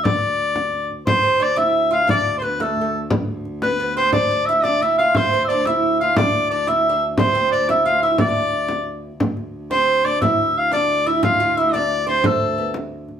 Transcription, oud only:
X:1
M:6/8
L:1/16
Q:3/8=118
K:Ddor
V:1 name="Oud"
z12 | C2 C2 D2 E4 F2 | D4 B,2 A,2- A,/2 A,2 z3/2 | z6 B,2 B,2 C2 |
D2 D2 E2 D2 E2 F2 | C2 C2 D2 E4 F2 | D4 D2 E2- E/2 D2 z3/2 | C2 C2 D2 E2 F2 E2 |
D8- D2 z2 | z6 C4 D2 | E6 D4 E2 | F2 F2 E2 D4 C2 |
A,4 B,2 z6 |]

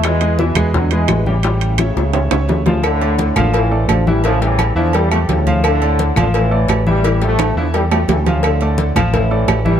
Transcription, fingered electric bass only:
X:1
M:4/4
L:1/8
Q:1/4=172
K:Aphr
V:1 name="Fingered electric bass" clef=bass
E,,3 E,,3 A,,,2- | A,,,3 ^C,,2 C,, D,,2- | [K:Dm] D,,3 A,,,3 A,,,2- | A,,,3 E,,3 D,,2- |
D,,3 A,,,3 A,,,2- | A,,,3 E,,3 D,,2- | D,,3 A,,,3 A,,,2 |]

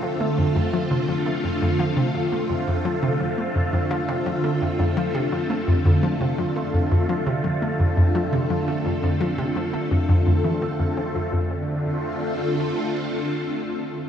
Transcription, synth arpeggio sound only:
X:1
M:4/4
L:1/16
Q:1/4=85
K:F
V:1 name="Synth arpeggio sound" clef=bass
F, A, F,, F,, F, C, F, A, F,, F,, F, C, F, A, F,, F,, | F, C, F, A, F,, F,, F, C, F, A, F,, F,, F, C, F, A, | F,, F,, F, C, F, A, F,, F,, F, C, F, A, F,, F,, F, C, | F, A, F,, F,, F, C, F, A, F,, F,, F,, E, A, F,, C F,, |
F,,2 z12 z2 |]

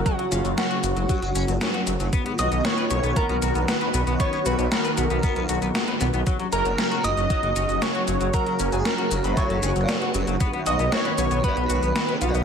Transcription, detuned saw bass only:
X:1
M:4/4
L:1/16
Q:1/4=116
K:F#
V:1 name="Detuned saw bass" clef=bass
z2 F,,, F,,, z2 F,,, F,,, z F,,, F,,, F,,, z2 F,,, F,,, | z2 B,,, B,,, z2 B,,, B,,, z B,,, B,,, B,,, z2 B,,, B,,, | z2 B,,, B,,, z2 B,,, B,,, z B,,, B,,, B,,, z2 B,,, B,,, | z2 F,,, F,,, z2 F,,, F,,, z F,,, F,,, F,,, z2 F,,, F,,, |
z2 F,,, F,,, z2 F,,, F,,, z F,,, F,,, F,,, z2 F,,, F,,, | z2 B,,, B,,, z2 B,,, B,,, z B,,, B,,, B,,, z2 B,,, B,,, |]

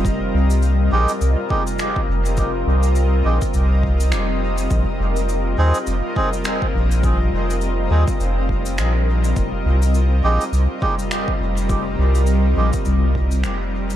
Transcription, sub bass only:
X:1
M:4/4
L:1/8
Q:"Swing 16ths" 1/4=103
K:Cm
V:1 name="Sub bass" clef=bass
F,,, C,,2 B,,, C,, z2 F,,,- | F,,, C,,2 B,,, C,,2 F,,,2 | B,,, F,,,2 E,, F,,, z2 B,,,- | B,,, F,,,2 E,, F,,,2 B,,,2 |
F,,, C,,2 B,,, C,, z2 F,,,- | F,,, C,,2 B,,, C,,2 F,,,2 |]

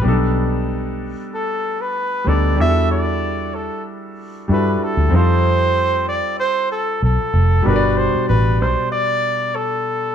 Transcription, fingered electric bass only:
X:1
M:4/4
L:1/16
Q:"Swing 16ths" 1/4=95
K:G
V:1 name="Fingered electric bass" clef=bass
B,,,6- B,,, z6 z D,,2 | E,,6- E,, z4 z G,,2 z D,, | =F,,6- F,, z4 z B,,, z =F,,,2 | G,,,3 z A,,,2 B,,, z8 z |]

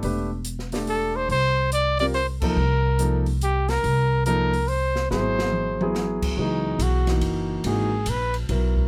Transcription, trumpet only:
X:1
M:3/4
L:1/8
Q:"Swing" 1/4=142
K:Clyd
V:1 name="Trumpet"
z4 A c | c2 d d c _B- | _B3 z G B- | _B2 B2 c2 |
^B4 z2 | [K:C#dor] D2 F z3 | G2 B z3 |]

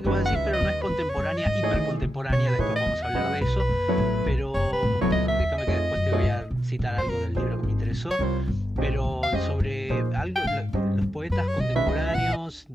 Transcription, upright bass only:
X:1
M:4/4
L:1/8
Q:"Swing" 1/4=214
K:C#m
V:1 name="Upright bass" clef=bass
F,,,2 C,,2 D,,2 E,,2 | F,,2 G,,2 D,2 C,2 | B,,2 A,,2 E,,2 F,,2 | B,,,2 F,,,2 A,,,2 B,,, z |
F,,, z (3A,,, F,,, E,,, C,,2 D,,2 | =F,,2 ^F,,2 G,, z B,,2 | [K:Bbdor] (3B,, A,, F,, F,,2 B,,,2 A,,,2 | B,,, z C,,2 G,,,2 B,,,2 |
E,,2 F,,2 A,,2 B,,2 | F,,2 A,,2 G,,2 F,,2 | _G,,2 _C,,2 D,,2 B,,,2 |]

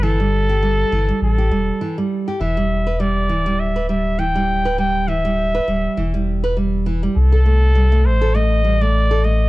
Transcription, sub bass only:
X:1
M:4/4
L:1/8
Q:"Swing 16ths" 1/4=101
K:Em
V:1 name="Sub bass" clef=bass
G,,,3 G,,, A,,, E,,, z2 | E,,,3 D,,,4- D,,,- | D,,,3 D,,, E,,,4 | C,,3 A,,,4- A,,, |]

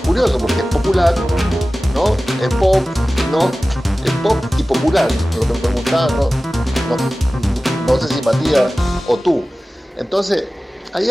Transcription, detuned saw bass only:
X:1
M:4/4
L:1/16
Q:"Swing 16ths" 1/4=134
K:Cphr
V:1 name="Detuned saw bass" clef=bass
F,,, z C,, F,, F,, z F,,, z F,, z C,, F,,2 z3 | C,, z G,, z C, z C,, z C, z C,,2 z2 C, z | C,, z G,, C, C, z C,, z3 C, C,, z C,, =E,, z | C,, z G,, z C, z C,, z C, z C,,2 z2 C, z |
C,, z G,, C, C, z C,, z3 C, C,, z2 F,,,2 | z16 |]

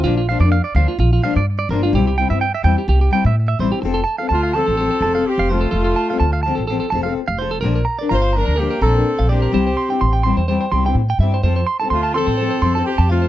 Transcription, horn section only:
X:1
M:4/4
L:1/8
Q:"Swing 16ths" 1/4=126
K:F
V:1 name="Horn section"
z8 | z8 | z2 [A,F] [CA]3 [CG] [A,F]- | [A,F]3 z4 z |
z2 [Fc] [DB] [B,G] [CA]2 [CG]- | [CG]3 z4 z | z2 [A,F] [CA]3 [CG] [A,F] |]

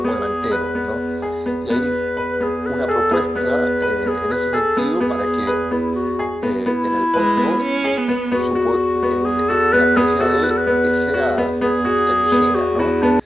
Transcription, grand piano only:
X:1
M:7/8
L:1/8
Q:1/4=127
K:E
V:1 name="Grand piano"
B,2 B B,2 G B, | B,2 B B,2 G B, | B,2 B B,2 G B, | B,2 B B,2 G B, |
B,2 B B,2 G B, | B, F2 B,2 F B, | B, F2 B,2 F B, | B, F2 B,2 F B, |]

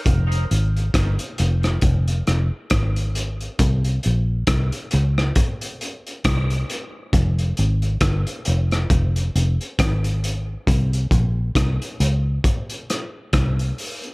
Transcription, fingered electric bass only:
X:1
M:4/4
L:1/16
Q:"Swing 16ths" 1/4=68
K:Fm
V:1 name="Fingered electric bass" clef=bass
F,,,2 A,,,2 G,,, z F,,,2 F,,,2 F,,, z A,,,4 | C,,2 B,,,2 C,, z D,,2 z4 C,,2 z2 | F,,,2 A,,,2 G,,, z F,,,2 F,,,2 F,,, z A,,,4 | C,,2 B,,,2 C,, z D,,2 z4 C,,2 z2 |]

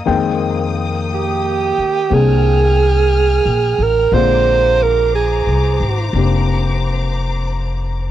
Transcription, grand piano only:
X:1
M:4/4
L:1/8
Q:"Swing" 1/4=59
K:Fdor
V:1 name="Grand piano"
[E,A,B,Cg]4 [B,CDA]4 | [D,A,B,CF]4 [B,CDG]4 |]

